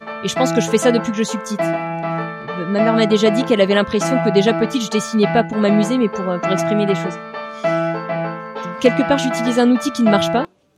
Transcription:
0.06 0.30 A3 medium
0.06 0.31 A4 medium
0.06 0.31 D5 medium
0.36 0.60 E3 loud
0.36 0.61 E4 loud
0.36 0.61 E5 medium
0.67 0.79 A3 medium
0.67 0.79 A4 medium
0.67 0.79 C5 medium
0.82 0.94 E3 medium
0.82 0.94 E4 medium
0.82 0.94 E5 medium
0.97 1.22 A3 medium
0.97 1.22 A4 medium
0.97 1.22 C5 medium
1.28 1.52 A3 medium
1.28 1.52 A4 medium
1.28 1.53 C5 medium
1.59 1.70 E3 loud
1.59 1.70 E4 loud
1.59 1.71 E5 loud
1.72 1.97 E3 medium
1.72 1.97 E4 medium
1.72 1.98 E5 medium
2.03 2.15 E3 medium
2.03 2.15 E4 medium
2.03 2.15 E5 medium
2.17 2.42 A3 medium
2.17 2.43 A4 medium
2.17 2.43 D5 medium
2.47 2.72 A3 medium
2.47 2.73 A4 medium
2.47 2.73 D5 medium
2.78 3.03 E3 loud
2.78 3.03 E4 loud
2.78 3.04 E5 loud
3.09 3.21 A3 medium
3.09 3.21 A4 medium
3.09 3.22 C5 medium
3.25 3.37 E3 medium
3.25 3.37 E4 medium
3.25 3.37 E5 medium
3.40 3.65 A3 medium
3.40 3.65 A4 medium
3.40 3.65 C5 medium
3.70 3.95 A3 medium
3.70 3.95 A4 medium
3.70 3.95 C5 medium
4.00 4.13 E3 loud
4.00 4.13 E4 loud
4.00 4.13 E5 loud
4.15 4.40 E3 medium
4.15 4.40 E4 medium
4.15 4.40 E5 medium
4.46 4.58 E3 medium
4.46 4.58 E4 medium
4.46 4.59 E5 medium
4.61 4.86 A3 medium
4.61 4.86 A4 medium
4.61 4.86 D5 medium
4.91 5.16 A3 medium
4.91 5.16 A4 medium
4.91 5.16 D5 medium
5.22 5.34 E3 loud
5.22 5.35 E4 loud
5.22 5.35 E5 medium
5.52 5.64 A3 medium
5.52 5.65 A4 medium
5.52 5.65 C5 medium
5.68 5.80 E3 medium
5.68 5.80 E4 medium
5.68 5.80 E5 medium
5.82 6.07 A3 medium
5.82 6.07 A4 medium
5.82 6.07 C5 medium
6.12 6.37 A3 medium
6.12 6.37 A4 medium
6.12 6.38 C5 medium
6.43 6.55 E3 loud
6.43 6.55 E4 loud
6.43 6.55 E5 loud
6.57 6.82 E3 medium
6.57 6.82 E4 medium
6.57 6.82 E5 medium
6.87 7.00 E3 medium
6.87 7.01 E4 medium
6.87 7.01 E5 medium
7.03 7.28 A3 medium
7.03 7.28 A4 medium
7.03 7.29 D5 medium
7.33 7.58 A3 medium
7.33 7.58 A4 medium
7.33 7.59 D5 medium
7.64 7.89 E3 loud
7.64 7.89 E4 loud
7.64 7.89 E5 loud
7.93 8.06 A3 medium
7.93 8.06 A4 medium
7.93 8.06 C5 medium
8.09 8.21 E3 medium
8.09 8.21 E4 medium
8.09 8.21 E5 medium
8.23 8.49 A3 medium
8.23 8.49 A4 medium
8.23 8.49 C5 medium
8.55 8.80 A3 medium
8.55 8.80 A4 medium
8.55 8.80 C5 medium
8.84 8.97 E3 loud
8.84 8.97 E4 loud
8.84 8.97 E5 loud
9.00 9.25 E3 medium
9.00 9.25 E4 medium
9.00 9.25 E5 medium
9.30 9.42 E3 medium
9.30 9.43 E4 medium
9.30 9.43 E5 medium
9.45 9.70 A3 medium
9.45 9.70 A4 medium
9.45 9.70 D5 medium
9.75 10.00 A3 medium
9.75 10.00 A4 medium
9.75 10.00 D5 medium
10.06 10.31 E3 loud
10.06 10.31 E4 loud
10.06 10.31 E5 loud
10.37 10.45 A3 medium
10.37 10.45 A4 medium
10.37 10.45 C5 medium

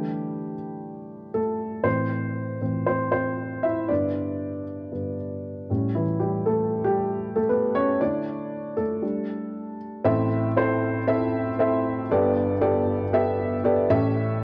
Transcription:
0.00 0.53 D3 soft
0.00 0.53 E3 soft
0.00 1.31 G3 medium
0.00 0.53 A3 soft
0.00 1.39 G4 medium
1.34 1.82 A3 medium
1.34 1.87 A4 medium
1.83 2.57 A2 soft
1.83 2.57 E3 soft
1.83 2.60 C4 medium
1.83 2.85 C5 medium
2.61 2.84 A2 soft
2.61 2.85 E3 soft
2.61 2.85 C4 soft
2.86 3.12 C4 medium
2.86 3.10 C5 medium
3.12 3.61 C4 medium
3.12 3.65 C5 medium
3.63 3.88 E4 medium
3.63 3.90 E5 medium
3.88 4.90 G2 soft
3.88 4.90 D3 soft
3.88 4.91 B3 soft
3.88 4.63 D4 medium
3.88 4.62 D5 medium
4.92 5.15 G2 soft
4.92 5.15 D3 soft
4.92 5.15 B3 soft
5.70 6.04 A2 medium
5.70 6.04 G3 soft
5.70 6.04 C#4 medium
5.95 6.02 E3 medium
5.95 6.01 E4 medium
6.20 6.45 G3 medium
6.20 6.46 G4 medium
6.46 6.82 A3 medium
6.46 6.82 A4 medium
6.84 7.33 G3 medium
6.84 7.37 G4 medium
7.36 7.48 A3 medium
7.36 7.48 A4 medium
7.49 7.73 B3 medium
7.49 7.75 B4 medium
7.75 7.99 C#4 medium
7.75 8.01 C#5 medium
8.00 8.73 D3 soft
8.00 8.74 A3 soft
8.00 8.74 D4 medium
8.00 8.74 E4 medium
8.00 8.80 D5 medium
8.77 9.01 A3 medium
8.77 9.75 A4 medium
9.02 10.01 G3 soft
9.02 10.01 A3 soft
9.02 10.01 D4 medium
10.04 12.06 A1 medium
10.04 12.06 A2 medium
10.04 10.46 C4 medium
10.04 10.46 E4 medium
10.04 10.47 A4 medium
10.04 10.47 E5 loud
10.57 10.98 C4 medium
10.57 10.98 E4 medium
10.57 10.98 A4 medium
10.57 10.98 C5 medium
11.07 11.49 C4 medium
11.07 11.49 E4 medium
11.07 11.49 A4 medium
11.07 11.49 E5 loud
11.59 12.01 C4 medium
11.59 12.01 E4 medium
11.59 12.01 A4 medium
11.59 12.01 E5 medium
12.11 13.86 G1 medium
12.11 13.86 G2 medium
12.11 12.52 B3 medium
12.11 12.52 G4 medium
12.11 12.52 A4 medium
12.11 12.52 D5 loud
12.61 13.03 B3 medium
12.61 13.03 G4 medium
12.61 13.03 A4 medium
12.61 13.03 D5 loud
13.13 13.55 B3 medium
13.13 13.54 G4 medium
13.13 13.54 A4 medium
13.13 13.55 E5 loud
13.64 13.90 B3 medium
13.64 13.89 G4 medium
13.64 13.89 A4 medium
13.64 13.90 D5 loud
13.90 14.43 A1 medium
13.90 14.43 A2 medium
13.90 14.43 C#4 loud
13.90 14.43 G4 medium
13.90 14.43 A4 medium
13.90 14.43 E5 loud

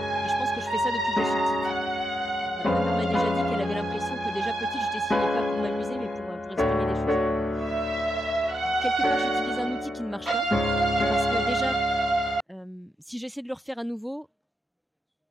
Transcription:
0.00 2.61 F#2 medium
0.00 2.61 C#3 medium
0.00 1.16 G#3 medium
0.00 1.17 C#4 medium
0.00 1.17 F#4 medium
0.00 2.66 A#4 medium
0.00 0.65 G#5 medium
0.69 1.67 A#5 medium
1.16 2.57 G#3 medium
1.16 2.57 C#4 medium
1.16 2.58 F#4 medium
1.16 2.58 G#4 medium
1.67 2.65 F#5 medium
2.64 6.54 F2 soft
2.64 6.54 F3 soft
2.64 3.11 G#3 medium
2.64 3.11 C#4 soft
2.64 3.12 F4 soft
2.64 3.12 B4 medium
2.64 3.64 F5 medium
3.14 5.01 G#3 medium
3.14 5.01 C#4 soft
3.14 5.01 F4 medium
3.14 5.02 B4 medium
3.65 6.06 G#5 medium
5.10 6.51 G#3 medium
5.10 6.51 C#4 medium
5.10 6.51 F4 medium
5.10 6.52 B4 medium
6.58 10.48 D2 medium
6.58 10.48 A2 medium
6.58 7.05 A3 medium
6.58 7.05 D4 medium
6.58 7.05 F#4 medium
6.58 7.06 C#5 medium
7.07 8.94 A3 medium
7.07 8.94 D4 medium
7.07 8.95 F#4 medium
7.07 8.95 C#5 medium
7.58 8.52 E5 medium
8.56 9.78 F#5 loud
9.03 10.44 A3 medium
9.03 10.44 D4 medium
9.03 10.44 F#4 medium
9.03 10.45 C#5 medium
10.28 12.41 F5 loud
10.51 12.41 C#2 soft
10.51 12.41 G#2 medium
10.51 10.98 G#3 medium
10.51 10.98 C#4 medium
10.51 10.99 F4 medium
10.51 10.99 C#5 medium
11.00 12.41 G#3 medium
11.00 12.41 C#4 soft
11.00 12.41 F4 medium
11.00 12.41 C#5 medium

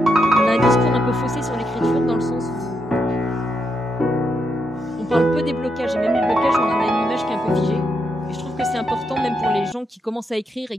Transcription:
0.00 0.61 A1 medium
0.00 0.61 A2 medium
0.00 0.60 E3 medium
0.00 0.61 C#4 soft
0.00 0.61 F#4 medium
0.00 0.66 D#5 medium
0.00 0.16 D#6 loud
0.06 0.14 C#6 medium
0.16 0.23 D#6 medium
0.23 0.31 C#6 medium
0.32 0.39 D#6 medium
0.36 0.62 C#5 medium
0.36 0.63 C#6 medium
0.59 2.85 B1 medium
0.59 2.84 B2 medium
0.59 4.54 B5 medium
0.64 4.50 B4 medium
0.64 4.50 G#5 medium
1.81 2.86 E3 soft
1.81 2.87 B3 soft
1.81 2.87 G#4 soft
2.91 5.09 B1 medium
2.91 5.09 B2 medium
4.00 5.09 D#3 soft
4.00 5.09 B3 soft
4.00 5.10 F#4 medium
5.11 7.45 E2 soft
5.11 7.44 E3 soft
5.11 7.45 B3 soft
5.11 7.44 G#4 soft
5.11 5.83 B4 medium
5.83 5.97 C#5 medium
5.96 6.07 D#5 medium
6.07 6.16 E5 medium
6.15 6.24 F#5 medium
6.23 6.30 G#5 medium
6.29 6.37 A5 medium
6.36 6.43 C#6 medium
6.43 6.50 B5 medium
6.49 6.57 C#6 medium
6.55 6.64 D#6 medium
6.63 6.72 C#6 medium
6.71 6.81 B5 medium
6.80 6.89 A5 medium
6.88 8.61 G#5 medium
7.48 9.70 D#2 soft
7.48 9.70 F#3 soft
7.48 9.70 B3 soft
7.48 9.70 F#4 soft
8.59 8.89 F#5 medium
8.88 9.17 A5 medium
9.16 9.45 G#5 medium
9.43 9.72 F#5 medium

